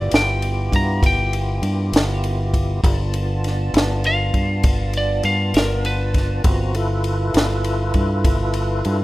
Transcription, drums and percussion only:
0.11 snare loud
0.11 ride medium
0.42 ride medium
0.72 kick medium
0.72 ride medium
1.03 kick loud
1.03 ride medium
1.33 ride medium
1.63 ride medium
1.93 snare loud
1.93 ride medium
2.24 ride medium
2.54 kick medium
2.54 ride medium
2.84 kick loud
2.84 ride medium
3.14 ride medium
3.44 snare soft
3.44 ride medium
3.74 snare loud
3.74 ride medium
4.04 ride medium
4.34 kick medium
4.34 ride medium
4.63 kick loud
4.63 ride medium
4.93 ride medium
5.23 ride medium
5.54 snare loud
5.54 ride medium
5.85 ride medium
6.14 kick medium
6.14 snare soft
6.14 ride medium
6.44 kick loud
6.44 ride medium
6.75 ride medium
7.04 ride medium
7.34 snare loud
7.34 ride medium
7.64 ride medium
7.94 kick medium
7.94 ride medium
8.24 kick loud
8.24 ride medium
8.54 ride medium
8.85 ride medium

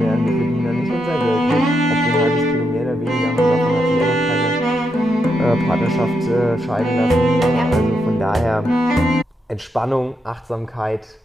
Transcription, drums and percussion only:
7.11 cajon bass medium
7.11 cajon slap soft
7.42 cajon slap medium
7.72 cajon bass medium
8.04 cajon slap soft
8.20 cajon slap soft
8.35 cajon bass medium
8.35 cajon slap medium
8.66 cajon slap soft
8.97 cajon bass medium
8.97 cajon slap soft

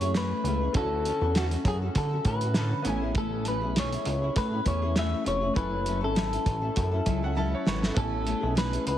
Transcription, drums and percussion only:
0.01 closed hi-hat medium
0.14 snare loud
0.14 closed hi-hat medium
0.45 closed hi-hat medium
0.74 kick loud
0.74 closed hi-hat medium
1.05 closed hi-hat medium
1.35 snare loud
1.35 closed hi-hat medium
1.51 closed hi-hat soft
1.65 kick medium
1.65 closed hi-hat medium
1.95 kick medium
1.95 snare soft
1.95 closed hi-hat medium
2.25 kick medium
2.25 closed hi-hat medium
2.41 closed hi-hat medium
2.54 snare loud
2.54 closed hi-hat medium
2.85 closed hi-hat medium
3.15 kick loud
3.15 closed hi-hat medium
3.45 closed hi-hat medium
3.76 snare medium
3.76 closed hi-hat medium
3.93 closed hi-hat soft
4.05 closed hi-hat medium
4.36 kick medium
4.36 snare soft
4.36 closed hi-hat medium
4.66 kick medium
4.66 closed hi-hat medium
4.96 snare loud
4.96 closed hi-hat medium
5.26 closed hi-hat medium
5.56 kick loud
5.56 closed hi-hat medium
5.86 closed hi-hat medium
6.16 snare medium
6.16 closed hi-hat medium
6.33 closed hi-hat medium
6.46 kick medium
6.46 closed hi-hat medium
6.76 kick medium
6.76 closed hi-hat medium
7.06 kick medium
7.06 closed hi-hat medium
7.67 snare medium
7.83 snare medium
7.97 kick loud
7.97 closed hi-hat medium
8.27 closed hi-hat medium
8.57 snare medium
8.57 closed hi-hat medium
8.73 closed hi-hat soft
8.87 closed hi-hat medium

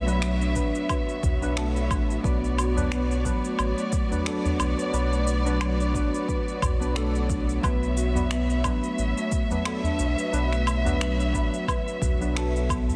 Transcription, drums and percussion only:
0.08 cabasa soft
0.22 finger snap loud
0.22 cabasa soft
0.42 cabasa soft
0.56 kick medium
0.56 cabasa medium
0.75 cabasa soft
0.89 kick medium
0.89 cabasa soft
0.89 low woodblock medium
1.09 cabasa soft
1.23 kick loud
1.23 udu medium
1.23 cabasa medium
1.43 cabasa soft
1.57 finger snap loud
1.57 cabasa soft
1.76 cabasa soft
1.91 kick loud
1.91 cabasa medium
1.91 low woodblock medium
2.11 cabasa soft
2.24 kick loud
2.24 cabasa soft
2.44 cabasa soft
2.58 cabasa medium
2.58 low woodblock medium
2.77 udu medium
2.77 cabasa soft
2.92 finger snap loud
2.92 cabasa soft
3.11 cabasa soft
3.25 kick medium
3.25 cabasa medium
3.45 cabasa soft
3.59 cabasa soft
3.59 low woodblock medium
3.78 cabasa soft
3.93 kick loud
3.93 cabasa medium
4.12 udu loud
4.12 cabasa soft
4.26 finger snap loud
4.26 cabasa soft
4.45 udu medium
4.45 cabasa soft
4.60 cabasa medium
4.60 low woodblock medium
4.79 cabasa soft
4.94 cabasa soft
5.13 cabasa soft
5.27 cabasa medium
5.46 cabasa soft
5.61 finger snap medium
5.61 cabasa soft
5.61 low woodblock medium
5.80 cabasa soft
5.95 kick medium
5.95 cabasa medium
6.15 cabasa soft
6.29 kick medium
6.29 cabasa soft
6.48 cabasa soft
6.62 kick loud
6.62 udu medium
6.62 cabasa medium
6.62 low woodblock medium
6.82 cabasa soft
6.96 finger snap medium
6.96 cabasa soft
7.15 cabasa soft
7.30 kick loud
7.30 cabasa medium
7.49 cabasa soft
7.63 kick loud
7.63 cabasa soft
7.63 low woodblock medium
7.83 cabasa soft
7.97 cabasa medium
8.15 udu medium
8.15 cabasa soft
8.31 finger snap loud
8.31 cabasa soft
8.50 cabasa soft
8.64 kick medium
8.64 cabasa medium
8.64 low woodblock medium
8.84 cabasa soft
8.98 cabasa soft
9.17 cabasa soft
9.32 kick medium
9.32 cabasa medium
9.50 udu medium
9.50 cabasa soft
9.65 finger snap loud
9.65 cabasa soft
9.65 low woodblock medium
9.83 udu medium
9.83 cabasa soft
9.99 cabasa medium
10.18 cabasa soft
10.34 cabasa soft
10.53 finger snap soft
10.53 cabasa soft
10.67 cabasa medium
10.67 low woodblock medium
10.85 udu medium
10.85 cabasa soft
11.01 finger snap loud
11.01 cabasa soft
11.20 cabasa soft
11.34 kick medium
11.34 cabasa medium
11.54 cabasa soft
11.68 kick medium
11.68 cabasa soft
11.68 low woodblock medium
11.88 cabasa soft
12.02 kick loud
12.02 udu medium
12.02 cabasa medium
12.22 cabasa soft
12.37 finger snap loud
12.37 cabasa soft
12.56 cabasa soft
12.69 kick loud
12.69 cabasa medium
12.69 low woodblock medium
12.88 udu medium
12.88 cabasa soft

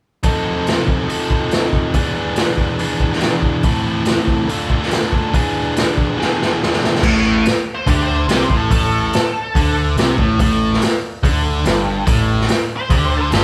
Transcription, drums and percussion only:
0.23 kick medium
0.23 open hi-hat soft
0.67 snare medium
0.67 open hi-hat soft
0.88 kick medium
1.10 open hi-hat soft
1.30 kick medium
1.51 snare medium
1.51 open hi-hat soft
1.73 kick medium
1.94 kick medium
1.94 open hi-hat soft
2.36 snare medium
2.36 open hi-hat soft
2.58 kick medium
2.79 open hi-hat soft
3.00 kick medium
3.12 snare soft
3.20 snare medium
3.20 open hi-hat soft
3.42 kick medium
3.63 kick medium
3.63 open hi-hat soft
4.05 snare medium
4.05 open hi-hat soft
4.27 kick medium
4.49 open hi-hat soft
4.70 kick medium
4.82 snare soft
4.91 snare medium
4.91 open hi-hat soft
5.12 kick medium
5.34 kick medium
5.34 open hi-hat soft
5.76 snare loud
5.76 open hi-hat soft
5.97 kick medium
6.21 snare soft
6.42 snare medium
6.63 snare medium
6.73 snare medium
6.84 snare medium
6.95 snare medium
7.03 kick loud
7.03 crash loud
7.45 snare loud
7.45 open hi-hat medium
7.87 kick loud
7.87 open hi-hat medium
8.29 snare loud
8.29 open hi-hat medium
8.50 kick medium
8.71 kick loud
8.71 open hi-hat medium
9.13 snare loud
9.13 open hi-hat soft
9.55 kick medium
9.55 open hi-hat soft
9.97 snare loud
9.97 open hi-hat soft
10.10 snare soft
10.18 kick loud
10.39 kick loud
10.39 open hi-hat medium
10.73 snare soft
10.81 snare loud
10.81 open hi-hat soft
11.23 kick loud
11.23 open hi-hat medium
11.65 snare loud
11.65 open hi-hat medium
12.07 kick loud
12.07 open hi-hat medium
12.41 snare soft
12.48 snare loud
12.48 open hi-hat medium
12.90 kick medium
12.90 open hi-hat soft
13.32 snare loud
13.32 open hi-hat soft

